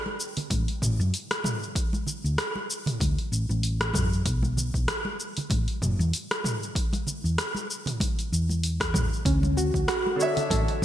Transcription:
0.06 high conga medium
0.20 shaker medium
0.37 open hi-hat soft
0.37 low conga medium
0.37 shaker soft
0.50 0.65 A1 medium
0.50 kick medium
0.50 open hi-hat medium
0.50 high conga medium
0.50 shaker soft
0.68 open hi-hat soft
0.82 0.97 A1 medium
0.82 mid tom medium
0.82 shaker medium
0.99 1.11 F#2 loud
0.99 high conga medium
0.99 shaker soft
1.14 open hi-hat medium
1.14 shaker soft
1.31 cross-stick medium
1.31 open hi-hat soft
1.31 shaker soft
1.44 mid tom medium
1.44 high conga medium
1.44 shaker medium
1.63 shaker soft
1.75 kick loud
1.75 open hi-hat medium
1.75 shaker soft
1.93 high conga medium
1.93 shaker soft
2.07 low conga medium
2.07 shaker medium
2.24 2.36 D2 medium
2.24 shaker soft
2.38 cross-stick medium
2.38 open hi-hat medium
2.38 shaker soft
2.55 high conga medium
2.70 shaker medium
2.86 mid tom medium
2.86 open hi-hat soft
2.86 low conga medium
2.86 shaker soft
3.00 3.15 D2 medium
3.00 kick loud
3.00 open hi-hat medium
3.00 high conga medium
3.00 shaker soft
3.19 open hi-hat soft
3.32 3.46 A1 medium
3.32 shaker medium
3.49 3.91 A1 medium
3.49 high conga medium
3.49 shaker soft
3.63 open hi-hat medium
3.63 shaker soft
3.81 cross-stick medium
3.81 open hi-hat soft
3.81 shaker soft
3.94 4.21 F#2 medium
3.94 kick loud
3.94 mid tom medium
3.94 high conga medium
3.94 shaker medium
4.13 shaker soft
4.25 4.70 B1 medium
4.25 kick loud
4.25 open hi-hat medium
4.25 shaker soft
4.43 high conga medium
4.43 shaker soft
4.57 low conga medium
4.57 shaker medium
4.74 4.86 B1 medium
4.74 kick medium
4.74 shaker soft
4.88 cross-stick medium
4.88 open hi-hat medium
4.88 shaker soft
5.05 high conga medium
5.20 shaker medium
5.37 open hi-hat soft
5.37 low conga medium
5.37 shaker soft
5.50 5.65 A1 medium
5.50 kick loud
5.50 open hi-hat medium
5.50 high conga medium
5.50 shaker soft
5.68 open hi-hat soft
5.82 5.96 F#1 medium
5.82 mid tom medium
5.82 shaker medium
5.99 6.11 E2 loud
5.99 high conga medium
5.99 shaker soft
6.13 open hi-hat medium
6.13 shaker soft
6.31 cross-stick medium
6.31 open hi-hat soft
6.31 shaker soft
6.44 mid tom medium
6.44 high conga medium
6.44 shaker medium
6.63 shaker soft
6.75 kick loud
6.75 open hi-hat medium
6.75 shaker soft
6.93 open hi-hat soft
6.93 high conga medium
6.93 shaker soft
7.07 low conga medium
7.07 shaker medium
7.24 7.36 E2 medium
7.24 shaker soft
7.38 cross-stick medium
7.38 open hi-hat medium
7.38 shaker soft
7.55 high conga medium
7.55 shaker soft
7.71 shaker medium
7.86 mid tom medium
7.86 open hi-hat soft
7.86 low conga medium
7.86 shaker soft
8.00 kick loud
8.00 open hi-hat medium
8.00 high conga medium
8.00 shaker soft
8.19 open hi-hat soft
8.19 shaker soft
8.32 9.07 E2 medium
8.32 shaker medium
8.49 high conga medium
8.49 shaker soft
8.63 open hi-hat medium
8.63 shaker soft
8.80 kick medium
8.80 cross-stick medium
8.80 open hi-hat soft
8.80 shaker soft
8.94 kick loud
8.94 mid tom medium
8.94 high conga medium
8.94 shaker medium
9.13 shaker soft
9.25 9.70 D2 medium
9.25 9.44 C#4 medium
9.25 kick loud
9.25 open hi-hat medium
9.25 shaker soft
9.43 high conga medium
9.43 shaker soft
9.57 9.86 F#4 medium
9.57 low conga medium
9.57 shaker medium
9.74 9.86 D2 medium
9.74 kick medium
9.74 shaker soft
9.88 10.17 F#4 loud
9.88 cross-stick medium
9.88 open hi-hat medium
9.88 shaker soft
10.07 high conga medium
10.16 10.85 D3 loud
10.16 10.85 D4 medium
10.16 10.85 F#4 medium
10.20 10.85 C#5 medium
10.20 10.85 E5 loud
10.20 shaker medium
10.37 open hi-hat soft
10.37 low conga medium
10.37 shaker soft
10.50 10.65 A1 medium
10.50 10.79 A4 medium
10.50 kick loud
10.50 open hi-hat medium
10.50 high conga medium
10.50 shaker soft
10.68 open hi-hat soft

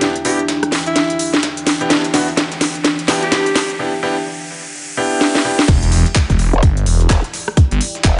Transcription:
0.00 3.75 E3 medium
0.00 0.13 B3 medium
0.00 3.75 D4 medium
0.00 0.13 D4 medium
0.00 0.13 E4 medium
0.00 0.13 G4 medium
0.00 3.75 G5 medium
0.00 snare medium
0.00 closed hi-hat medium
0.00 riser medium
0.16 closed hi-hat medium
0.25 0.36 B3 medium
0.25 0.36 D4 medium
0.25 0.36 E4 medium
0.25 0.36 G4 loud
0.25 0.44 G4 medium
0.25 closed hi-hat medium
0.25 open hi-hat loud
0.39 closed hi-hat soft
0.48 snare loud
0.48 closed hi-hat medium
0.63 cross-stick medium
0.63 closed hi-hat soft
0.72 snare medium
0.72 snare soft
0.72 closed hi-hat medium
0.72 open hi-hat medium
0.86 1.34 E4 loud
0.86 closed hi-hat soft
0.96 snare medium
0.96 closed hi-hat medium
1.10 closed hi-hat soft
1.19 closed hi-hat medium
1.19 open hi-hat loud
1.34 snare medium
1.34 closed hi-hat soft
1.43 snare loud
1.43 closed hi-hat medium
1.57 closed hi-hat medium
1.67 snare medium
1.67 closed hi-hat medium
1.67 open hi-hat medium
1.81 1.88 B3 medium
1.81 1.88 D4 medium
1.81 1.88 E4 medium
1.81 1.88 G4 medium
1.81 closed hi-hat soft
1.90 2.02 B3 medium
1.90 2.02 D4 medium
1.90 2.02 E4 medium
1.90 2.02 G4 medium
1.90 snare medium
1.90 closed hi-hat medium
2.04 closed hi-hat medium
2.04 closed hi-hat soft
2.14 2.25 B3 medium
2.14 2.25 D4 medium
2.14 2.25 E4 medium
2.14 2.25 F#4 loud
2.14 snare medium
2.14 closed hi-hat medium
2.14 open hi-hat loud
2.28 closed hi-hat soft
2.37 snare medium
2.37 snare loud
2.37 closed hi-hat medium
2.52 snare soft
2.52 closed hi-hat medium
2.61 snare medium
2.61 closed hi-hat medium
2.61 open hi-hat loud
2.75 closed hi-hat soft
2.85 snare medium
2.85 closed hi-hat medium
2.99 closed hi-hat soft
3.08 3.25 B3 medium
3.08 3.25 D4 medium
3.08 3.25 E4 medium
3.08 3.25 G4 loud
3.08 snare medium
3.08 closed hi-hat medium
3.08 open hi-hat loud
3.22 3.79 G4 medium
3.22 closed hi-hat soft
3.32 3.44 B3 medium
3.32 3.44 D4 medium
3.32 3.44 E4 medium
3.32 3.44 G4 medium
3.32 snare medium
3.32 snare loud
3.32 closed hi-hat medium
3.32 open hi-hat medium
3.46 closed hi-hat medium
3.56 snare soft
3.56 snare medium
3.56 closed hi-hat medium
3.56 open hi-hat loud
3.70 closed hi-hat soft
3.79 3.91 B3 medium
3.79 3.91 D4 medium
3.79 3.91 E4 medium
3.79 3.91 G4 medium
4.03 4.14 B3 loud
4.03 4.14 D4 medium
4.03 4.14 E4 medium
4.03 4.14 G4 loud
4.97 5.42 B3 medium
4.97 5.42 D4 medium
4.97 5.42 E4 medium
4.97 5.42 G4 loud
5.21 snare medium
5.35 snare medium
5.45 5.56 B3 medium
5.45 5.56 D4 medium
5.45 5.56 E4 medium
5.45 5.56 G4 medium
5.59 snare medium
5.68 5.80 E1 loud
5.68 8.20 E4 medium
5.68 8.20 D5 medium
5.68 8.20 G5 loud
5.68 kick loud
5.68 closed hi-hat medium
5.68 crash loud
5.68 impact medium
5.82 6.04 E1 loud
5.82 closed hi-hat soft
5.82 closed hi-hat medium
5.92 closed hi-hat medium
5.92 open hi-hat loud
6.06 closed hi-hat soft
6.15 kick loud
6.15 snare loud
6.15 clap loud
6.15 closed hi-hat medium
6.30 6.51 E1 loud
6.30 kick medium
6.30 snare soft
6.30 closed hi-hat medium
6.39 closed hi-hat medium
6.39 open hi-hat medium
6.53 6.61 E1 loud
6.53 closed hi-hat soft
6.63 6.85 G1 loud
6.63 kick loud
6.63 closed hi-hat medium
6.77 closed hi-hat medium
6.86 7.08 E1 medium
6.86 closed hi-hat medium
6.86 open hi-hat loud
7.01 closed hi-hat soft
7.10 7.22 E1 loud
7.10 kick loud
7.10 snare loud
7.10 clap loud
7.10 closed hi-hat medium
7.10 open hi-hat medium
7.24 closed hi-hat medium
7.34 snare soft
7.34 closed hi-hat medium
7.34 open hi-hat medium
7.48 cross-stick medium
7.57 kick loud
7.57 closed hi-hat medium
7.71 7.79 G1 loud
7.71 closed hi-hat medium
7.81 closed hi-hat medium
7.81 open hi-hat loud
7.95 snare soft
7.95 closed hi-hat soft
8.04 8.20 E1 medium
8.04 kick loud
8.04 snare loud
8.04 clap loud
8.04 closed hi-hat medium

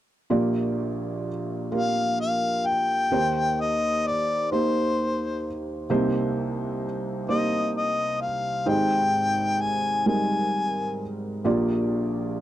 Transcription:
0.30 3.06 A#1 soft
0.30 3.06 A#2 medium
0.30 1.28 A#3 medium
0.30 1.27 F4 medium
0.30 1.28 G4 medium
0.30 1.28 D5 medium
1.72 2.68 A#3 soft
1.72 2.68 F4 soft
1.72 2.68 G4 soft
1.72 2.68 A#4 soft
1.72 2.17 F5 medium
2.20 2.68 F5 medium
2.66 3.62 G5 medium
3.11 5.86 D#2 soft
3.11 5.86 D#3 soft
3.11 4.07 A#3 medium
3.11 4.08 D#4 soft
3.11 4.08 G4 soft
3.11 4.08 C5 medium
3.61 4.09 D#5 medium
4.07 4.51 D5 medium
4.52 5.47 A#3 soft
4.52 5.47 D#4 soft
4.52 5.47 G4 soft
4.52 5.51 C5 medium
4.52 5.47 C5 soft
5.90 8.63 C2 medium
5.90 8.63 C3 medium
5.90 6.85 A#3 medium
5.90 6.85 D#4 medium
5.90 6.85 G4 medium
5.90 6.86 C5 medium
7.29 8.24 A#3 soft
7.29 8.24 D#4 soft
7.29 8.24 G4 soft
7.29 8.24 C5 medium
7.29 7.72 D#5 medium
7.77 8.19 D#5 medium
8.21 8.71 F5 medium
8.66 11.41 G#1 soft
8.66 11.41 G#2 soft
8.66 9.62 G#3 medium
8.66 9.62 D#4 medium
8.66 9.62 G4 soft
8.66 9.62 C5 medium
8.66 9.63 G5 medium
9.61 10.07 G#5 medium
10.06 11.02 G3 soft
10.06 11.02 G#3 soft
10.06 11.02 D#4 soft
10.06 11.02 A#4 medium
10.06 11.08 G#5 medium
11.44 12.41 A#1 medium
11.44 12.41 A#2 soft
11.44 12.41 A#3 medium
11.44 12.41 F4 medium
11.44 12.41 G4 medium
11.44 12.41 D5 medium

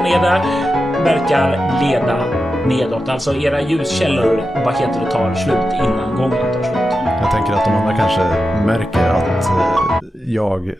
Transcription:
0.00 0.11 B4 medium
0.10 0.37 F#2 medium
0.10 0.29 F#5 medium
0.10 0.27 B5 loud
0.31 0.43 C#5 medium
0.31 0.41 A5 medium
0.43 0.60 C#3 soft
0.43 0.61 A3 soft
0.43 0.60 C#4 medium
0.43 0.61 C#5 medium
0.43 0.59 A5 loud
0.62 0.74 A4 medium
0.62 0.72 F#5 medium
0.73 1.01 C#3 medium
0.73 0.93 B4 medium
0.73 0.90 G#5 medium
0.94 1.06 F4 medium
0.94 1.04 C#5 medium
1.05 1.22 F3 medium
1.05 1.23 B3 medium
1.05 1.23 C#4 medium
1.05 1.24 G#4 medium
1.05 1.22 F5 loud
1.24 1.37 B4 medium
1.24 1.35 G#5 loud
1.36 1.64 F#2 medium
1.36 1.56 A#4 medium
1.36 1.53 E5 loud
1.57 1.69 A#4 medium
1.57 1.67 F#5 medium
1.69 1.87 F#3 soft
1.69 1.87 A#3 soft
1.69 1.87 C#4 soft
1.69 1.88 A#4 medium
1.69 1.85 F#5 loud
1.88 2.00 G#4 medium
1.88 1.98 E5 medium
2.01 2.28 B2 medium
2.01 2.18 F#3 soft
2.01 2.19 A3 soft
2.01 2.19 B3 soft
2.01 2.20 F#4 medium
2.01 2.17 D#5 medium
2.20 2.32 D#4 medium
2.20 2.30 B4 medium
2.32 2.59 E2 medium
2.32 2.50 E3 soft
2.32 2.50 G#3 soft
2.32 2.51 D4 soft
2.32 2.51 E4 medium
2.32 2.48 C#5 medium
2.53 2.64 D4 medium
2.53 2.63 B4 medium
2.64 2.91 A2 medium
2.64 2.95 C#4 soft
2.64 3.44 A4 medium
2.95 3.12 E3 soft
2.95 3.13 A3 soft
2.95 3.13 C#4 soft
3.28 3.54 E2 soft
3.59 3.76 E3 soft
3.59 3.76 A3 soft
3.59 3.77 C#4 soft
3.79 4.08 F#4 soft
3.79 4.08 A4 soft
3.79 4.05 C#5 medium
3.90 4.17 F#2 medium
4.10 4.20 D5 medium
4.22 4.39 E3 soft
4.22 4.40 A3 soft
4.22 4.40 C#4 soft
4.22 4.40 A4 medium
4.22 4.40 C#5 medium
4.22 4.38 E5 medium
4.41 4.51 F#5 medium
4.55 4.81 C#3 medium
4.55 4.73 B4 medium
4.55 4.73 C#5 soft
4.55 4.71 F5 medium
4.74 5.03 C#5 medium
4.74 5.03 F5 medium
4.74 5.00 G#5 medium
4.85 5.02 F3 soft
4.85 5.03 B3 soft
4.85 5.03 C#4 medium
5.05 5.35 A4 medium
5.05 5.35 C#5 medium
5.05 5.31 F#5 medium
5.18 5.44 F#2 medium
5.35 5.46 E5 medium
5.48 5.66 F#3 soft
5.48 5.66 A3 soft
5.48 5.66 C#4 soft
5.48 5.67 A4 medium
5.48 5.66 C#5 medium
5.48 5.64 F#5 medium
5.67 5.77 F#5 medium
5.79 6.06 C#2 medium
5.79 6.27 F#4 medium
5.79 6.27 A4 medium
5.79 6.22 C#5 medium
6.11 6.28 F#3 soft
6.11 6.29 A3 soft
6.11 6.29 C#4 soft
6.31 6.60 A4 medium
6.31 6.60 B4 medium
6.31 6.57 D#5 medium
6.41 6.69 B2 medium
6.63 6.73 E5 medium
6.73 6.91 F#3 soft
6.73 6.92 A3 soft
6.73 6.92 B3 soft
6.73 6.93 B4 medium
6.73 6.93 D#5 medium
6.73 6.90 F#5 medium
6.92 7.03 A5 medium
7.05 7.32 E2 medium
7.05 7.24 E5 medium
7.05 7.24 F5 medium
7.05 7.22 G#5 medium
7.24 7.54 F5 medium
7.24 7.54 G#5 medium
7.24 7.51 B5 loud
7.37 7.55 E3 soft
7.37 7.55 G#3 soft
7.37 7.55 D4 soft
7.56 7.86 C#5 medium
7.56 7.86 E5 medium
7.56 7.83 A5 loud
7.68 7.95 A2 medium
7.87 7.98 G#5 medium
7.99 8.17 E3 medium
7.99 8.17 A3 medium
7.99 8.17 C#4 medium
7.99 8.18 C#5 medium
7.99 8.19 E5 medium
7.99 8.16 A5 loud
8.20 8.30 A5 medium
8.31 8.58 E2 medium
8.31 8.79 A4 medium
8.31 8.79 C#5 medium
8.31 8.75 E5 medium
8.63 8.80 E3 medium
8.63 8.80 A3 medium
8.63 8.81 C#4 medium
8.94 9.20 E1 medium
8.94 9.19 E2 medium
8.94 9.13 B4 loud
8.94 9.13 D5 medium
8.94 9.11 F#5 loud
9.14 9.44 G#4 medium
9.14 9.44 B4 medium
9.14 9.41 E5 medium
9.26 9.51 B0 medium
9.26 9.51 B1 medium
9.46 9.56 B5 loud
9.57 9.75 E3 medium
9.57 9.75 G#3 medium
9.57 9.75 D4 medium
9.57 9.76 E5 medium
9.57 9.77 G#5 medium
9.57 9.74 B5 loud
9.77 9.87 C#6 loud
9.89 10.01 E1 medium
9.89 10.01 E2 medium
9.89 10.01 E5 medium
9.89 10.01 G#5 medium
9.89 10.01 B5 loud

